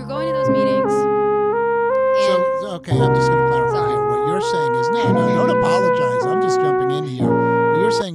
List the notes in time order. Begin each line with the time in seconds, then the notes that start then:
Already playing: C#2 C#3 A#3 D#4 F4
0.15 C5
0.45 C#3 G#3 C4
0.85 G#4
1.53 A#4
1.90 C5
2.91 C2 C3
2.95 A#3 D#4
3.00 F#4 A#4
3.71 G#4
4.43 A#4
5.03 B2 F#3
5.10 A3 D#4 B4
5.15 F5
6.22 F#4
7.19 A#2 F3 A#3 C#4
7.24 G#4
7.30 A#4